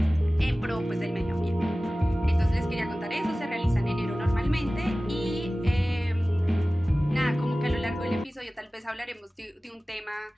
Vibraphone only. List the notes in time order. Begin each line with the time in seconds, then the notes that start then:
0.60 F3 F4 A#4
3.84 F#3 F4 D#6
5.06 F#3 F4 A#4
7.09 G#3 B3 F4 B4